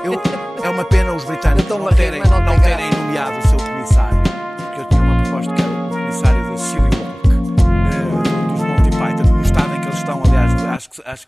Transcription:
0.00 2.22 A#4 medium
0.00 2.22 C#5 medium
0.00 2.20 F5 medium
0.00 2.22 C#6 loud
0.10 0.55 G#4 medium
0.25 snare loud
0.25 snare medium
0.25 closed hi-hat medium
0.25 shaker medium
0.58 0.88 A#4 medium
0.58 shaker medium
0.58 shaker soft
0.78 shaker medium
0.90 1.21 A#4 medium
0.90 kick loud
0.90 closed hi-hat medium
0.90 shaker medium
1.25 1.55 F4 medium
1.25 shaker medium
1.45 1.56 G#1 medium
1.58 snare loud
1.58 snare medium
1.58 closed hi-hat medium
1.58 shaker medium
1.91 kick loud
1.91 shaker soft
1.91 shaker medium
2.11 shaker soft
2.25 2.54 F1 loud
2.25 4.89 A3 medium
2.25 2.75 F4 medium
2.25 4.89 D#5 medium
2.25 4.89 F5 medium
2.25 4.89 C6 medium
2.25 kick loud
2.25 closed hi-hat medium
2.25 shaker medium
2.57 kick loud
2.57 shaker medium
2.77 3.21 G#4 medium
2.77 shaker soft
2.91 snare loud
2.91 snare medium
2.91 closed hi-hat medium
2.91 shaker medium
3.24 3.54 A4 medium
3.24 shaker medium
3.24 shaker soft
3.45 kick loud
3.45 shaker medium
3.57 3.87 A4 medium
3.57 closed hi-hat medium
3.57 shaker medium
3.91 4.88 F4 medium
3.91 kick loud
3.91 closed hi-hat medium
3.91 shaker medium
4.11 4.23 F1 medium
4.11 shaker medium
4.24 snare loud
4.24 snare medium
4.24 closed hi-hat medium
4.24 shaker medium
4.58 snare soft
4.58 shaker soft
4.58 shaker medium
4.78 shaker soft
4.90 5.20 A#1 loud
4.90 7.08 F3 loud
4.90 7.09 A#3 medium
4.90 7.10 C#4 loud
4.90 5.42 F4 loud
4.90 7.55 A#4 medium
4.90 7.55 C#5 medium
4.90 7.55 F5 medium
4.90 7.55 C#6 loud
4.90 kick loud
4.90 closed hi-hat medium
4.90 shaker medium
5.24 closed hi-hat medium
5.24 shaker medium
5.46 5.89 G#4 medium
5.58 snare loud
5.58 snare medium
5.58 closed hi-hat medium
5.58 shaker medium
5.91 6.21 A#4 medium
5.91 shaker medium
5.91 shaker soft
6.11 shaker medium
6.24 6.55 A#4 medium
6.24 kick loud
6.24 closed hi-hat medium
6.24 shaker medium
6.58 6.88 F4 medium
6.58 shaker medium
6.78 6.90 G#1 medium
6.91 snare loud
6.91 snare medium
6.91 closed hi-hat medium
6.91 shaker medium
7.24 7.55 F3 medium
7.24 7.56 A#3 medium
7.24 7.56 C#4 medium
7.24 kick loud
7.24 shaker soft
7.24 shaker medium
7.44 shaker soft
7.57 7.87 F1 loud
7.57 8.06 D#3 medium
7.57 8.06 F3 medium
7.57 10.22 A3 medium
7.57 8.06 A3 medium
7.57 8.07 C4 medium
7.57 8.08 F4 loud
7.57 8.07 F4 loud
7.57 10.22 D#5 medium
7.57 10.77 F5 medium
7.57 10.22 C6 medium
7.57 kick loud
7.57 closed hi-hat medium
7.57 shaker medium
7.91 closed hi-hat soft
7.91 shaker medium
7.91 shaker soft
8.10 8.71 D#3 medium
8.10 8.71 F3 medium
8.10 8.71 A3 medium
8.10 8.72 C4 medium
8.10 8.72 F4 loud
8.10 8.55 G#4 medium
8.25 snare loud
8.25 snare medium
8.25 closed hi-hat medium
8.25 shaker medium
8.58 8.88 A4 medium
8.58 shaker medium
8.58 shaker soft
8.77 10.15 D#3 loud
8.77 10.15 F3 medium
8.77 10.15 A3 medium
8.77 10.16 C4 medium
8.77 10.16 F4 loud
8.77 kick medium
8.77 shaker medium
8.90 9.21 A4 medium
8.90 closed hi-hat medium
8.90 shaker medium
9.24 10.20 F4 medium
9.24 kick loud
9.24 shaker medium
9.45 9.56 F1 medium
9.58 snare loud
9.58 snare medium
9.58 closed hi-hat medium
9.58 shaker medium
9.91 snare soft
9.91 shaker medium
10.11 shaker soft
10.24 10.54 A#1 loud
10.24 10.77 F3 loud
10.24 10.77 A#3 medium
10.24 10.77 C#4 loud
10.24 10.75 F4 loud
10.24 10.77 A#4 medium
10.24 10.77 C#5 medium
10.24 10.77 C#6 medium
10.24 kick loud
10.24 closed hi-hat medium
10.24 shaker medium
10.58 closed hi-hat medium
10.58 shaker medium

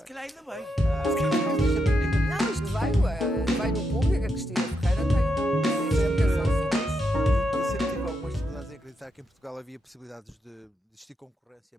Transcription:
0.52 1.62 C#5 loud
0.78 0.98 D#2 loud
0.78 kick loud
0.78 closed hi-hat medium
1.04 1.25 F3 loud
1.04 1.25 C#4 medium
1.04 1.25 D#4 medium
1.04 1.25 G#4 loud
1.04 closed hi-hat medium
1.20 1.29 D#3 medium
1.31 1.42 F3 loud
1.31 1.42 C#4 medium
1.31 1.43 D#4 medium
1.31 1.43 F4 loud
1.31 snare loud
1.31 clap medium
1.31 closed hi-hat medium
1.46 2.25 F3 medium
1.46 2.25 C#4 medium
1.46 2.25 D#4 medium
1.46 2.25 G#4 loud
1.59 1.79 D#2 medium
1.59 1.89 A#4 loud
1.59 kick medium
1.59 open hi-hat medium
1.86 2.43 G#4 loud
1.86 kick loud
1.86 closed hi-hat medium
2.01 2.10 D#2 loud
2.13 2.33 D#3 medium
2.13 kick medium
2.13 closed hi-hat medium
2.40 2.83 F4 medium
2.40 snare loud
2.40 clap loud
2.40 closed hi-hat loud
2.56 2.64 D#2 medium
2.67 2.79 G#1 medium
2.67 open hi-hat medium
2.81 2.91 A#1 loud
2.81 2.93 F3 medium
2.81 2.94 C#4 medium
2.81 2.94 D#4 medium
2.81 2.94 G#4 medium
2.94 3.05 B1 loud
2.94 kick loud
2.94 closed hi-hat medium
3.20 3.41 E3 loud
3.20 3.41 B3 medium
3.20 3.41 C#4 medium
3.20 3.42 A4 loud
3.20 closed hi-hat medium
3.36 3.45 B1 medium
3.47 3.59 E3 medium
3.47 3.59 B3 medium
3.47 3.59 C#4 medium
3.47 3.59 A4 loud
3.47 snare loud
3.47 clap medium
3.47 closed hi-hat medium
3.63 3.72 B1 medium
3.63 4.41 E3 loud
3.63 4.42 B3 medium
3.63 4.42 C#4 medium
3.63 4.42 A4 loud
3.75 open hi-hat medium
3.90 3.99 C#2 medium
4.02 kick loud
4.02 closed hi-hat medium
4.17 4.26 B1 medium
4.29 4.49 B2 medium
4.29 closed hi-hat medium
4.56 snare loud
4.56 clap medium
4.56 closed hi-hat loud
4.71 4.80 E2 medium
4.83 4.95 B1 medium
4.83 5.94 C#5 loud
4.83 kick medium
4.83 open hi-hat medium
4.98 5.07 C#2 medium
4.98 5.10 E3 medium
4.98 5.10 B3 medium
4.98 5.10 C#4 medium
4.98 5.10 D#4 medium
5.10 5.31 D#2 loud
5.10 kick loud
5.10 closed hi-hat medium
5.37 5.57 F3 medium
5.37 5.58 C#4 medium
5.37 5.58 D#4 medium
5.37 5.58 G#4 medium
5.37 closed hi-hat medium
5.53 5.61 D#3 medium
5.64 5.75 F3 medium
5.64 5.75 C#4 medium
5.64 5.75 D#4 medium
5.64 5.75 F4 loud
5.64 snare loud
5.64 clap medium
5.64 closed hi-hat medium
5.79 6.58 F3 medium
5.79 6.58 C#4 medium
5.79 6.58 D#4 medium
5.79 5.85 A4 medium
5.86 6.61 A#4 loud
5.91 6.11 D#2 medium
5.91 6.47 A#4 loud
5.91 kick medium
5.91 open hi-hat medium
6.18 kick loud
6.18 closed hi-hat medium
6.33 6.46 D#2 medium
6.45 6.65 D#3 medium
6.45 6.74 C#5 loud
6.45 kick medium
6.45 closed hi-hat medium
6.72 7.01 D#5 loud
6.72 snare loud
6.72 clap loud
6.72 closed hi-hat loud
6.87 6.96 D#2 medium
6.99 7.11 G#1 medium
6.99 8.09 C#5 loud
6.99 open hi-hat medium
7.14 7.24 A#1 medium
7.14 7.26 F3 medium
7.14 7.26 C#4 medium
7.14 7.26 D#4 medium
7.14 7.26 A#4 medium
7.26 7.38 B1 loud
7.26 kick loud
7.26 closed hi-hat medium
7.53 7.73 E3 medium
7.53 7.74 B3 medium
7.53 7.74 C#4 medium
7.53 7.74 A4 medium
7.53 closed hi-hat medium
7.69 7.78 B1 medium
7.80 7.91 E3 medium
7.80 7.91 B3 medium
7.80 7.91 C#4 medium
7.80 7.91 F#4 medium
7.80 snare loud
7.80 clap medium
7.80 closed hi-hat medium
7.95 8.05 B1 medium
7.95 8.74 E3 medium
7.95 8.74 B3 medium
7.95 8.74 C#4 medium
7.95 8.74 B4 medium
8.07 8.22 A4 medium
8.07 open hi-hat medium
8.23 8.32 C#2 medium
8.23 8.34 F#4 medium
8.34 9.12 E4 medium
8.34 kick loud
8.34 closed hi-hat medium
8.50 8.59 B1 loud
8.62 8.82 B2 medium
8.62 closed hi-hat medium
8.89 closed hi-hat loud
8.89 high tom medium
9.04 9.12 E2 medium
9.15 9.27 G#1 medium
9.15 closed hi-hat medium
9.15 mid tom medium
9.30 9.42 E3 medium
9.30 9.42 B3 medium
9.30 9.42 C#4 medium
9.30 9.42 F#4 loud
9.30 floor tom medium

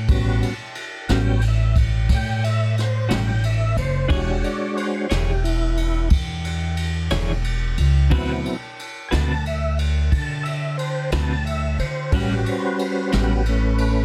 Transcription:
0.08 0.39 A1 loud
0.08 0.53 G3 medium
0.08 0.53 B3 soft
0.08 0.53 C#4 soft
0.08 0.54 F#4 medium
0.08 kick loud
0.08 ride medium
0.43 ride medium
0.75 ride medium
1.08 2.05 A1 loud
1.08 1.31 A2 medium
1.08 1.40 F#3 medium
1.08 1.40 G3 soft
1.08 1.30 G3 medium
1.08 1.30 C#4 medium
1.08 1.30 F#4 medium
1.08 1.12 F#5 medium
1.08 snare loud
1.08 ride medium
1.13 1.41 B3 soft
1.13 1.41 C#4 soft
1.13 1.44 G5 medium
1.41 ride medium
1.48 1.78 E5 medium
1.76 kick medium
1.76 ride medium
2.09 3.06 A2 medium
2.09 kick medium
2.09 snare soft
2.09 ride medium
2.14 2.44 G5 medium
2.44 2.76 E5 medium
2.44 ride medium
2.78 3.11 C5 medium
2.78 snare soft
2.78 ride medium
3.09 3.73 A1 medium
3.09 3.30 A2 medium
3.09 3.30 G3 medium
3.09 3.29 C#4 medium
3.09 3.29 F#4 medium
3.09 snare loud
3.09 ride medium
3.14 3.45 G5 medium
3.43 3.77 E5 medium
3.43 ride medium
3.76 4.07 F#1 medium
3.76 4.10 C5 medium
3.76 ride medium
4.08 4.41 E1 medium
4.08 4.29 E3 medium
4.08 5.06 G#3 medium
4.08 4.29 D4 medium
4.08 4.30 G#4 medium
4.08 4.30 C#5 medium
4.08 kick loud
4.08 ride medium
4.12 5.08 D4 soft
4.12 5.08 F#4 medium
4.12 4.44 G4 medium
4.12 5.08 C#5 soft
4.44 4.77 D5 medium
4.44 ride medium
4.77 5.09 C5 medium
4.77 ride medium
5.10 6.07 E1 loud
5.10 5.31 E3 medium
5.10 5.31 D4 medium
5.10 5.43 G4 medium
5.10 5.31 G#4 medium
5.10 5.30 C#5 medium
5.10 snare loud
5.10 ride medium
5.44 6.09 E4 loud
5.44 ride medium
5.77 ride medium
6.10 7.07 E2 medium
6.10 kick medium
6.10 ride medium
6.45 ride medium
6.77 ride medium
7.10 7.74 E1 medium
7.10 7.32 E3 medium
7.10 7.32 D4 medium
7.10 7.31 G#4 medium
7.10 7.31 C#5 medium
7.10 snare loud
7.10 ride medium
7.44 ride medium
7.77 8.09 C#2 medium
7.77 ride medium
8.10 8.42 D2 medium
8.10 8.31 D3 medium
8.10 8.56 F#3 medium
8.10 8.56 B3 soft
8.10 8.31 C4 medium
8.10 8.56 C4 soft
8.10 8.57 E4 medium
8.10 8.31 F#4 medium
8.10 8.32 B4 medium
8.10 kick loud
8.10 ride medium
8.45 ride medium
8.79 ride medium
9.09 10.08 D2 loud
9.09 9.32 C4 medium
9.09 9.32 F#4 medium
9.09 9.31 B4 medium
9.09 9.12 G#5 medium
9.09 ride medium
9.13 9.32 D3 medium
9.13 9.45 A5 loud
9.13 snare medium
9.46 9.79 E5 medium
9.46 ride medium
9.79 ride medium
10.12 11.08 D3 loud
10.12 10.44 A5 medium
10.12 kick medium
10.12 ride medium
10.43 10.77 E5 medium
10.43 ride medium
10.78 11.10 C5 medium
10.78 ride medium
11.12 11.75 D2 loud
11.12 11.33 D3 soft
11.12 11.33 C4 medium
11.12 11.32 F#4 medium
11.12 11.32 B4 medium
11.12 11.44 A5 medium
11.12 snare loud
11.12 ride medium
11.45 11.78 E5 medium
11.45 ride medium
11.79 12.09 D3 medium
11.79 12.11 C5 medium
11.79 ride medium
12.12 12.43 A1 loud
12.12 12.32 A2 medium
12.12 13.12 G3 medium
12.12 12.33 G3 medium
12.12 13.13 C#4 medium
12.12 12.33 C#4 medium
12.12 13.13 F#4 medium
12.12 12.33 F#4 medium
12.12 12.46 G4 medium
12.12 14.04 B4 soft
12.12 kick loud
12.12 ride medium
12.46 12.80 C5 medium
12.46 ride medium
12.79 13.12 C5 loud
12.79 ride medium
13.12 14.04 A1 loud
13.12 13.33 A2 medium
13.12 13.32 G3 medium
13.12 13.42 G3 soft
13.12 13.43 B3 soft
13.12 13.32 C#4 medium
13.12 13.43 C#4 soft
13.12 13.32 F#4 medium
13.12 13.43 F#4 medium
13.12 13.46 G4 medium
13.12 snare loud
13.12 ride medium
13.46 14.04 A3 medium
13.46 14.04 C#4 medium
13.46 ride medium
13.78 ride medium

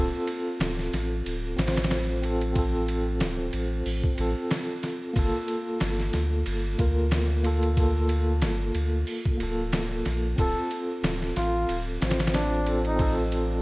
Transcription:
0.00 0.11 D1 loud
0.00 1.53 C4 medium
0.00 1.55 F4 medium
0.00 1.56 A4 medium
0.27 ride medium
0.60 0.89 D1 loud
0.60 snare loud
0.60 ride medium
0.79 snare soft
0.93 1.22 A1 medium
0.93 snare medium
0.93 ride medium
1.26 1.55 D1 medium
1.26 ride medium
1.56 3.22 A1 medium
1.56 2.19 C4 medium
1.56 2.20 F4 medium
1.56 2.21 C5 medium
1.56 snare medium
1.56 ride medium
1.67 snare medium
1.67 ride medium
1.77 snare medium
1.77 ride medium
1.84 snare medium
1.84 ride medium
1.90 snare loud
1.90 ride medium
2.22 2.52 C4 medium
2.22 2.52 F4 medium
2.22 2.53 A4 medium
2.22 ride medium
2.41 ride soft
2.53 4.14 C4 medium
2.53 4.15 F4 medium
2.53 kick loud
2.53 ride medium
2.59 4.17 A4 medium
2.88 ride medium
3.20 3.50 D1 loud
3.20 snare loud
3.20 ride medium
3.53 3.82 A1 medium
3.53 ride medium
3.86 4.02 A1 medium
3.86 open hi-hat medium
4.04 kick medium
4.15 4.35 A1 loud
4.15 5.11 C4 medium
4.15 5.13 F4 medium
4.15 ride medium
4.21 5.14 A4 medium
4.51 snare loud
4.51 ride medium
4.83 snare soft
4.83 ride medium
5.13 5.32 G1 loud
5.13 6.75 A#3 medium
5.13 6.76 F4 medium
5.13 kick loud
5.13 ride medium
5.19 6.77 A4 loud
5.48 ride medium
5.80 6.11 G1 loud
5.80 snare medium
5.80 ride medium
6.00 snare soft
6.13 6.43 D2 medium
6.13 snare medium
6.13 ride medium
6.46 6.76 G1 loud
6.46 ride medium
6.78 8.43 D2 medium
6.78 7.41 A#3 medium
6.78 7.42 F4 medium
6.78 7.42 A#4 medium
6.78 kick medium
6.78 ride medium
7.11 snare loud
7.11 ride medium
7.43 7.73 A#3 medium
7.43 7.74 F4 medium
7.43 7.75 A4 medium
7.43 ride medium
7.63 ride soft
7.74 9.35 A#3 medium
7.74 9.37 F4 medium
7.74 kick loud
7.74 ride medium
7.80 9.38 A4 medium
8.09 ride medium
8.42 8.71 G1 loud
8.42 snare loud
8.42 ride medium
8.75 9.04 D2 medium
8.75 ride medium
9.07 open hi-hat medium
9.25 kick medium
9.37 10.03 D1 loud
9.37 10.33 A#3 medium
9.37 10.35 F4 medium
9.37 ride medium
9.43 10.36 A4 medium
9.72 snare loud
9.72 ride medium
10.05 10.35 A#1 medium
10.05 snare soft
10.05 ride medium
10.36 10.54 D1 loud
10.36 11.97 C4 medium
10.36 11.98 F4 medium
10.36 10.84 A4 medium
10.36 kick loud
10.36 ride medium
10.42 12.00 A4 medium
10.71 ride medium
11.03 11.32 D1 loud
11.03 snare loud
11.03 ride medium
11.22 snare soft
11.36 11.65 A1 medium
11.36 11.82 F4 medium
11.36 snare medium
11.36 ride medium
11.69 11.98 D1 medium
11.69 ride medium
12.01 13.61 A1 medium
12.01 12.63 C4 medium
12.01 12.64 F4 medium
12.01 12.64 C5 medium
12.01 snare medium
12.01 ride medium
12.11 snare medium
12.11 ride medium
12.19 snare medium
12.19 ride medium
12.27 snare medium
12.27 ride medium
12.34 12.79 D4 medium
12.34 snare loud
12.34 ride medium
12.65 12.95 C4 medium
12.65 12.96 F4 medium
12.65 12.97 A4 medium
12.65 ride medium
12.85 13.14 D#4 medium
12.85 ride soft
12.96 13.61 C4 medium
12.96 13.61 F4 medium
12.96 kick loud
12.96 ride medium
13.01 13.61 A4 medium
13.32 ride medium

